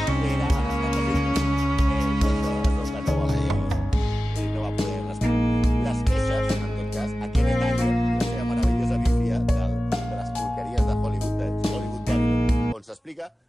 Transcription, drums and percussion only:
0.07 ride
0.29 shaker
0.50 kick, ride, shaker
0.70 shaker
0.93 ride, shaker
1.15 shaker
1.36 snare, ride, shaker
1.58 shaker
1.78 kick, ride, shaker
2.00 shaker
2.21 kick, ride, shaker
2.43 shaker
2.64 kick, ride
2.85 shaker
3.06 high tom, shaker
3.29 mid tom, shaker
3.50 mid tom
3.70 floor tom, shaker
3.93 kick, crash
4.35 closed hi-hat
4.78 snare, closed hi-hat
5.21 closed hi-hat
5.63 kick, closed hi-hat
6.07 kick, closed hi-hat
6.49 snare, closed hi-hat
6.92 closed hi-hat
7.35 kick, closed hi-hat
7.78 closed hi-hat
8.20 snare, closed hi-hat
8.62 kick, closed hi-hat
9.05 kick, closed hi-hat
9.48 kick, closed hi-hat
9.91 snare, closed hi-hat
10.35 closed hi-hat
10.78 kick, closed hi-hat
11.21 closed hi-hat
11.64 snare, closed hi-hat
12.06 closed hi-hat
12.49 kick, closed hi-hat

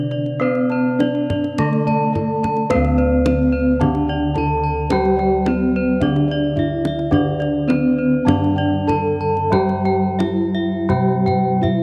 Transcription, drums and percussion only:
0.11 kendang slap
0.26 kendang slap
0.55 kendang slap
0.70 kendang slap
1.00 kendang high
1.15 kendang slap
1.30 kendang slap, kendang high, kendang low
1.44 kendang slap
1.58 kendang low
1.73 kendang slap
1.88 kendang slap, kendang low
2.15 kendang slap, kendang low
2.44 kendang slap, kendang high, kendang low
2.57 kendang slap
2.70 kendang low
2.84 kendang slap
2.99 kendang slap
3.26 kendang high
3.81 kendang high, kendang low
3.95 kendang slap
4.36 kendang low
4.90 kendang high, kendang low
5.05 kendang slap
5.19 kendang slap
5.46 kendang high
6.01 kendang low
6.16 kendang slap
6.57 kendang low
6.85 kendang high
6.99 kendang slap
7.12 kendang low
7.42 kendang slap
7.70 kendang high
8.28 kendang high, kendang low
8.44 kendang slap
8.89 kendang low
9.37 kendang slap
9.53 kendang high, kendang low
9.69 kendang slap
9.86 kendang slap
10.20 kendang slap, kendang high
10.90 kendang low
11.27 kendang slap, kendang low
11.64 kendang low

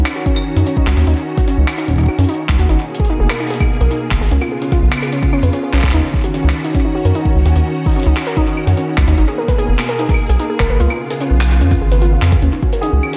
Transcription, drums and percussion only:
0.06 clap, claves
0.26 kick, closed hi-hat
0.36 claves
0.57 closed hi-hat
0.67 closed hi-hat
0.77 kick
0.87 clap
0.97 closed hi-hat
1.00 closed hi-hat
1.04 closed hi-hat
1.07 closed hi-hat
1.11 closed hi-hat
1.14 closed hi-hat
1.38 kick, closed hi-hat
1.48 closed hi-hat
1.68 clap, claves
1.78 closed hi-hat
1.88 kick, closed hi-hat
1.91 kick
1.93 kick
1.96 kick
1.98 kick
2.01 kick
2.03 kick
2.06 kick, claves
2.19 closed hi-hat
2.24 closed hi-hat
2.29 closed hi-hat
2.34 closed hi-hat
2.49 kick, clap
2.59 closed hi-hat
2.69 closed hi-hat
2.95 closed hi-hat
3.00 kick
3.05 closed hi-hat
3.30 clap, claves
3.40 closed hi-hat
3.47 closed hi-hat
3.50 closed hi-hat
3.54 closed hi-hat
3.60 kick, claves
3.81 closed hi-hat
3.91 closed hi-hat
4.11 kick, clap
4.21 closed hi-hat
4.24 closed hi-hat
4.26 closed hi-hat
4.29 closed hi-hat
4.31 closed hi-hat
4.42 claves
4.62 closed hi-hat
4.72 kick, closed hi-hat
4.92 clap, claves
4.97 claves
5.02 closed hi-hat, claves
5.07 claves
5.13 closed hi-hat
5.23 kick
5.33 claves
5.43 closed hi-hat
5.53 closed hi-hat
5.73 clap
5.76 clap
5.78 clap
5.81 kick, clap
5.83 clap, closed hi-hat
5.86 clap
5.89 clap, closed hi-hat
5.91 clap, closed hi-hat
5.97 closed hi-hat
6.14 kick
6.24 closed hi-hat
6.34 closed hi-hat
6.49 clap
6.54 claves
6.65 closed hi-hat
6.75 kick, closed hi-hat
6.85 claves
7.05 closed hi-hat
7.15 closed hi-hat
7.25 kick
7.46 closed hi-hat
7.56 closed hi-hat
7.86 kick, closed hi-hat
7.90 closed hi-hat
7.93 closed hi-hat
7.96 closed hi-hat
8.00 closed hi-hat
8.03 closed hi-hat
8.17 clap, claves
8.27 closed hi-hat
8.37 kick, closed hi-hat
8.57 claves
8.67 closed hi-hat
8.77 closed hi-hat
8.98 kick, clap
9.08 closed hi-hat
9.18 closed hi-hat
9.48 kick, closed hi-hat
9.58 closed hi-hat
9.79 clap, claves
9.89 closed hi-hat
9.99 closed hi-hat
10.09 kick
10.14 claves
10.29 closed hi-hat
10.40 closed hi-hat
10.60 kick, clap
10.80 closed hi-hat
10.90 claves
11.10 closed hi-hat
11.21 closed hi-hat
11.41 clap, claves
11.51 closed hi-hat
11.61 closed hi-hat
11.71 kick
11.92 closed hi-hat
12.02 closed hi-hat
12.22 clap
12.32 kick, closed hi-hat
12.42 closed hi-hat
12.63 kick
12.73 closed hi-hat
12.83 closed hi-hat
13.03 claves
13.13 closed hi-hat

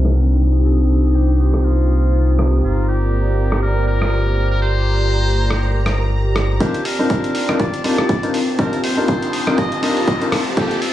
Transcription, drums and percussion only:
0.05 cross-stick
1.54 cross-stick
2.39 cross-stick
3.52 cross-stick
4.02 cross-stick
5.50 cross-stick
5.86 cross-stick
6.36 cross-stick
6.60 kick, closed hi-hat
6.74 closed hi-hat
6.85 open hi-hat
7.10 kick, closed hi-hat
7.24 closed hi-hat
7.35 open hi-hat
7.49 cross-stick, closed hi-hat
7.60 kick, closed hi-hat
7.74 closed hi-hat
7.84 open hi-hat
7.98 cross-stick, closed hi-hat
8.09 kick, closed hi-hat
8.23 closed hi-hat
8.34 open hi-hat
8.59 kick, closed hi-hat
8.73 closed hi-hat
8.84 open hi-hat
9.08 kick, closed hi-hat
9.22 closed hi-hat
9.33 open hi-hat
9.47 cross-stick, closed hi-hat
9.58 kick, closed hi-hat
9.72 closed hi-hat
9.83 open hi-hat
9.97 open hi-hat
10.07 kick, closed hi-hat
10.22 closed hi-hat
10.32 cross-stick, open hi-hat
10.57 kick, closed hi-hat
10.71 closed hi-hat
10.82 open hi-hat

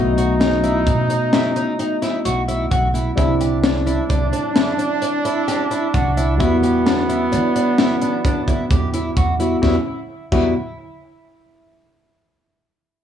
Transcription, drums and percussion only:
0.18 closed hi-hat
0.41 snare, closed hi-hat
0.64 closed hi-hat
0.87 kick, closed hi-hat
1.10 closed hi-hat
1.33 snare, closed hi-hat
1.56 closed hi-hat
1.79 closed hi-hat
2.02 snare, closed hi-hat
2.25 closed hi-hat
2.49 closed hi-hat
2.71 kick, closed hi-hat
2.95 closed hi-hat
3.18 kick, closed hi-hat
3.41 closed hi-hat
3.64 snare, closed hi-hat
3.87 closed hi-hat
4.10 kick, closed hi-hat
4.33 closed hi-hat
4.56 snare, closed hi-hat
4.79 closed hi-hat
5.02 closed hi-hat
5.25 closed hi-hat
5.48 snare, closed hi-hat
5.71 closed hi-hat
5.94 kick, closed hi-hat
6.17 closed hi-hat
6.40 kick, closed hi-hat
6.64 closed hi-hat
6.87 snare, closed hi-hat
7.10 closed hi-hat
7.33 closed hi-hat
7.56 closed hi-hat
7.78 snare, closed hi-hat
8.02 closed hi-hat
8.25 kick, closed hi-hat
8.48 kick, closed hi-hat
8.71 kick, closed hi-hat
8.94 closed hi-hat
9.17 kick, closed hi-hat
9.40 closed hi-hat
9.63 kick, snare
10.32 kick, crash

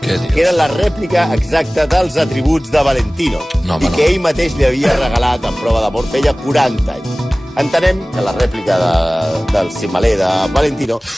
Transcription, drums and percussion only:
0.03 open hi-hat, cabasa
0.16 closed hi-hat, tambourine, cabasa
0.29 kick, closed hi-hat, tambourine, cabasa
0.44 tambourine
0.57 open hi-hat, cabasa
0.70 closed hi-hat, tambourine, cabasa, high woodblock
0.83 kick, clap, closed hi-hat, tambourine, cabasa
0.97 tambourine
1.10 open hi-hat, cabasa, high woodblock
1.23 closed hi-hat, tambourine, cabasa, high woodblock
1.37 kick, closed hi-hat, tambourine, cabasa
1.52 tambourine
1.64 open hi-hat, cabasa
1.78 closed hi-hat, tambourine, cabasa
1.91 kick, clap, closed hi-hat, tambourine, cabasa
2.06 tambourine
2.18 open hi-hat, cabasa
2.32 closed hi-hat, tambourine, cabasa
2.45 kick, closed hi-hat, tambourine, cabasa
2.60 tambourine
2.72 open hi-hat, cabasa
2.86 closed hi-hat, tambourine, cabasa, high woodblock
2.99 kick, clap, closed hi-hat, tambourine, cabasa
3.14 tambourine
3.26 open hi-hat, cabasa, high woodblock
3.40 closed hi-hat, tambourine, cabasa, high woodblock
3.54 kick, closed hi-hat, tambourine, cabasa
3.68 tambourine
3.81 open hi-hat, cabasa
3.94 closed hi-hat, tambourine, cabasa
4.07 kick, clap, closed hi-hat, tambourine, cabasa
4.22 tambourine
4.35 open hi-hat, cabasa
4.49 closed hi-hat, tambourine, cabasa
4.61 kick, closed hi-hat, tambourine, cabasa
4.76 tambourine
4.89 open hi-hat, cabasa
5.03 closed hi-hat, tambourine, cabasa, high woodblock
5.16 kick, clap, closed hi-hat, tambourine, cabasa
5.30 tambourine
5.43 open hi-hat, cabasa, high woodblock
5.56 closed hi-hat, tambourine, cabasa, high woodblock
5.69 kick, closed hi-hat, tambourine, cabasa
5.84 tambourine
5.96 open hi-hat, cabasa
6.10 closed hi-hat, tambourine, cabasa
6.23 kick, clap, closed hi-hat, tambourine, cabasa
6.38 tambourine
6.50 open hi-hat, cabasa
6.64 closed hi-hat, tambourine, cabasa
6.77 kick, closed hi-hat, tambourine, cabasa
6.92 tambourine
7.04 open hi-hat, cabasa
7.19 closed hi-hat, tambourine, cabasa, high woodblock
7.31 kick, clap, closed hi-hat, tambourine, cabasa
7.47 tambourine
7.59 open hi-hat, cabasa, high woodblock
7.72 closed hi-hat, tambourine, cabasa, high woodblock
7.86 kick, closed hi-hat, tambourine, cabasa
8.01 tambourine
8.13 open hi-hat, cabasa
8.27 closed hi-hat, tambourine, cabasa
8.40 kick, clap, closed hi-hat, tambourine, cabasa
8.54 tambourine
8.67 open hi-hat, cabasa
8.80 closed hi-hat, tambourine, cabasa
8.93 kick, closed hi-hat, tambourine, cabasa
9.09 tambourine
9.21 open hi-hat, cabasa
9.35 closed hi-hat, tambourine, cabasa, high woodblock
9.48 kick, clap, closed hi-hat, tambourine, cabasa
9.62 tambourine
9.75 open hi-hat, cabasa, high woodblock
9.89 closed hi-hat, tambourine, cabasa, high woodblock
10.02 kick, closed hi-hat, tambourine, cabasa
10.17 tambourine
10.30 open hi-hat, cabasa
10.43 clap, closed hi-hat, tambourine, cabasa
10.56 kick, clap, closed hi-hat, tambourine, cabasa
10.70 tambourine

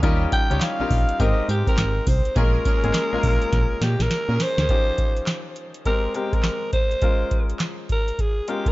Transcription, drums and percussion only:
0.03 kick, closed hi-hat, tambourine
0.32 kick, closed hi-hat, tambourine
0.51 closed hi-hat
0.61 snare, clap, closed hi-hat, tambourine
0.91 kick, open hi-hat
1.09 closed hi-hat
1.20 kick, closed hi-hat, tambourine
1.49 closed hi-hat, tambourine
1.67 kick, closed hi-hat
1.77 snare, clap, closed hi-hat, tambourine
2.07 kick, open hi-hat, tambourine
2.25 closed hi-hat
2.36 kick, closed hi-hat, tambourine
2.65 kick, closed hi-hat, tambourine
2.84 closed hi-hat
2.94 snare, clap, closed hi-hat, tambourine
3.23 kick, open hi-hat
3.42 closed hi-hat
3.53 kick, snare, closed hi-hat
3.82 snare, closed hi-hat
4.00 snare, closed hi-hat
4.11 snare, closed hi-hat
4.40 snare, open hi-hat
4.58 snare, closed hi-hat
4.69 kick, closed hi-hat
4.98 kick, closed hi-hat
5.17 closed hi-hat
5.27 snare, clap, closed hi-hat
5.56 closed hi-hat
5.74 closed hi-hat
5.85 kick, closed hi-hat
6.14 closed hi-hat
6.33 kick, closed hi-hat
6.43 snare, clap, closed hi-hat
6.73 kick, closed hi-hat
6.91 closed hi-hat
7.02 kick, closed hi-hat
7.31 kick, closed hi-hat
7.49 closed hi-hat
7.60 snare, clap, closed hi-hat
7.89 kick, closed hi-hat
8.08 closed hi-hat
8.19 kick, closed hi-hat
8.48 closed hi-hat
8.66 kick, closed hi-hat

